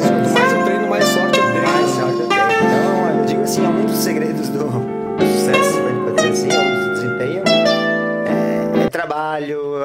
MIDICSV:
0, 0, Header, 1, 3, 480
1, 0, Start_track
1, 0, Tempo, 645161
1, 13, Time_signature, 4, 2, 24, 8
1, 6607, End_track
2, 0, Start_track
2, 0, Title_t, "Sitar"
2, 0, Program_c, 0, 104
2, 266, Note_on_c, 0, 72, 103
2, 751, Note_on_c, 0, 74, 94
2, 754, Note_off_c, 0, 72, 0
2, 989, Note_off_c, 0, 74, 0
2, 991, Note_on_c, 0, 72, 115
2, 1229, Note_off_c, 0, 72, 0
2, 1234, Note_on_c, 0, 65, 85
2, 1714, Note_on_c, 0, 67, 88
2, 1718, Note_off_c, 0, 65, 0
2, 1846, Note_off_c, 0, 67, 0
2, 1854, Note_on_c, 0, 69, 75
2, 2533, Note_off_c, 0, 69, 0
2, 4117, Note_on_c, 0, 73, 97
2, 4460, Note_off_c, 0, 73, 0
2, 4460, Note_on_c, 0, 72, 97
2, 4596, Note_on_c, 0, 75, 99
2, 4600, Note_off_c, 0, 72, 0
2, 4658, Note_off_c, 0, 75, 0
2, 4837, Note_on_c, 0, 77, 109
2, 5548, Note_off_c, 0, 77, 0
2, 5551, Note_on_c, 0, 76, 94
2, 5684, Note_off_c, 0, 76, 0
2, 5694, Note_on_c, 0, 74, 73
2, 6607, Note_off_c, 0, 74, 0
2, 6607, End_track
3, 0, Start_track
3, 0, Title_t, "Grand piano"
3, 0, Program_c, 1, 0
3, 0, Control_c, 1, 64, 127
3, 13, Note_on_c, 1, 50, 101
3, 20, Note_on_c, 1, 55, 91
3, 22, Control_c, 1, 64, 0
3, 24, Note_on_c, 1, 57, 101
3, 28, Note_on_c, 1, 60, 103
3, 33, Note_on_c, 1, 65, 117
3, 152, Control_c, 1, 64, 127
3, 334, Note_off_c, 1, 50, 0
3, 338, Note_off_c, 1, 55, 0
3, 340, Note_off_c, 1, 57, 0
3, 342, Note_off_c, 1, 60, 0
3, 344, Note_off_c, 1, 65, 0
3, 390, Note_on_c, 1, 50, 70
3, 396, Note_on_c, 1, 55, 69
3, 400, Note_on_c, 1, 57, 71
3, 407, Note_on_c, 1, 60, 68
3, 411, Note_on_c, 1, 65, 83
3, 691, Note_off_c, 1, 50, 0
3, 693, Note_off_c, 1, 55, 0
3, 696, Note_off_c, 1, 57, 0
3, 699, Note_off_c, 1, 60, 0
3, 701, Note_off_c, 1, 65, 0
3, 732, Note_on_c, 1, 50, 78
3, 736, Note_on_c, 1, 55, 67
3, 742, Note_on_c, 1, 57, 65
3, 747, Note_on_c, 1, 60, 69
3, 752, Note_on_c, 1, 65, 83
3, 1576, Note_off_c, 1, 50, 0
3, 1579, Note_off_c, 1, 55, 0
3, 1581, Note_off_c, 1, 57, 0
3, 1584, Note_off_c, 1, 60, 0
3, 1586, Note_off_c, 1, 65, 0
3, 1930, Note_on_c, 1, 50, 87
3, 1935, Note_on_c, 1, 55, 90
3, 1939, Note_on_c, 1, 57, 82
3, 1946, Note_on_c, 1, 60, 85
3, 1950, Note_on_c, 1, 65, 98
3, 2253, Note_off_c, 1, 50, 0
3, 2255, Note_off_c, 1, 55, 0
3, 2257, Note_off_c, 1, 57, 0
3, 2261, Note_off_c, 1, 60, 0
3, 2263, Note_off_c, 1, 65, 0
3, 2311, Note_on_c, 1, 50, 70
3, 2316, Note_on_c, 1, 55, 67
3, 2321, Note_on_c, 1, 57, 66
3, 2325, Note_on_c, 1, 60, 66
3, 2331, Note_on_c, 1, 65, 80
3, 2611, Note_off_c, 1, 50, 0
3, 2613, Note_off_c, 1, 55, 0
3, 2616, Note_off_c, 1, 57, 0
3, 2618, Note_off_c, 1, 60, 0
3, 2621, Note_off_c, 1, 65, 0
3, 2648, Note_on_c, 1, 50, 96
3, 2652, Note_on_c, 1, 55, 75
3, 2659, Note_on_c, 1, 57, 79
3, 2663, Note_on_c, 1, 60, 75
3, 2668, Note_on_c, 1, 64, 101
3, 3494, Note_off_c, 1, 50, 0
3, 3497, Note_off_c, 1, 55, 0
3, 3500, Note_off_c, 1, 57, 0
3, 3502, Note_off_c, 1, 60, 0
3, 3505, Note_off_c, 1, 64, 0
3, 3522, Note_on_c, 1, 67, 68
3, 3614, Note_off_c, 1, 67, 0
3, 3628, Note_on_c, 1, 69, 74
3, 3753, Note_off_c, 1, 69, 0
3, 3764, Note_on_c, 1, 67, 66
3, 3852, Note_on_c, 1, 51, 112
3, 3858, Note_on_c, 1, 56, 98
3, 3862, Control_c, 1, 64, 0
3, 3863, Note_on_c, 1, 58, 104
3, 3868, Note_on_c, 1, 61, 102
3, 3873, Note_on_c, 1, 66, 127
3, 3986, Note_off_c, 1, 67, 0
3, 3999, Control_c, 1, 64, 127
3, 4174, Note_off_c, 1, 51, 0
3, 4177, Note_off_c, 1, 56, 0
3, 4179, Note_off_c, 1, 58, 0
3, 4182, Note_off_c, 1, 61, 0
3, 4184, Note_off_c, 1, 66, 0
3, 4233, Note_on_c, 1, 51, 70
3, 4239, Note_on_c, 1, 56, 66
3, 4244, Note_on_c, 1, 58, 70
3, 4248, Note_on_c, 1, 61, 72
3, 4255, Note_on_c, 1, 66, 88
3, 4532, Note_off_c, 1, 51, 0
3, 4535, Note_off_c, 1, 56, 0
3, 4538, Note_off_c, 1, 58, 0
3, 4540, Note_off_c, 1, 61, 0
3, 4543, Note_off_c, 1, 66, 0
3, 4573, Note_on_c, 1, 51, 79
3, 4578, Note_on_c, 1, 56, 69
3, 4585, Note_on_c, 1, 58, 65
3, 4589, Note_on_c, 1, 61, 74
3, 4594, Note_on_c, 1, 65, 68
3, 4640, Note_off_c, 1, 65, 0
3, 4644, Note_on_c, 1, 66, 88
3, 5417, Note_off_c, 1, 51, 0
3, 5419, Note_off_c, 1, 56, 0
3, 5423, Note_off_c, 1, 58, 0
3, 5425, Note_off_c, 1, 61, 0
3, 5452, Note_off_c, 1, 66, 0
3, 5532, Note_on_c, 1, 52, 81
3, 5538, Note_on_c, 1, 57, 66
3, 5542, Control_c, 1, 64, 0
3, 5543, Note_on_c, 1, 59, 63
3, 5548, Note_on_c, 1, 61, 57
3, 5553, Note_on_c, 1, 67, 81
3, 5595, Note_on_c, 1, 62, 70
3, 5596, Note_off_c, 1, 61, 0
3, 5678, Control_c, 1, 64, 127
3, 6056, Note_off_c, 1, 52, 0
3, 6059, Note_off_c, 1, 57, 0
3, 6061, Note_off_c, 1, 59, 0
3, 6066, Note_off_c, 1, 67, 0
3, 6087, Note_off_c, 1, 62, 0
3, 6154, Note_on_c, 1, 52, 77
3, 6160, Note_on_c, 1, 57, 71
3, 6166, Note_on_c, 1, 59, 63
3, 6171, Note_on_c, 1, 62, 68
3, 6176, Note_on_c, 1, 67, 79
3, 6452, Note_off_c, 1, 52, 0
3, 6456, Note_off_c, 1, 57, 0
3, 6458, Note_off_c, 1, 59, 0
3, 6461, Note_off_c, 1, 62, 0
3, 6463, Note_off_c, 1, 67, 0
3, 6496, Note_on_c, 1, 52, 91
3, 6501, Note_on_c, 1, 57, 78
3, 6506, Note_on_c, 1, 59, 89
3, 6511, Note_on_c, 1, 62, 90
3, 6516, Note_on_c, 1, 67, 109
3, 6607, Note_off_c, 1, 52, 0
3, 6607, Note_off_c, 1, 57, 0
3, 6607, Note_off_c, 1, 59, 0
3, 6607, Note_off_c, 1, 62, 0
3, 6607, Note_off_c, 1, 67, 0
3, 6607, End_track
0, 0, End_of_file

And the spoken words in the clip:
diz quanto mais eu treino, mais sorte eu tenho. Mais né? sorte eu tenho. Então, eu digo assim, é um dos segredos do, do sucesso, se a gente pode dizer assim, ou do desempenho, é, é, trabalho,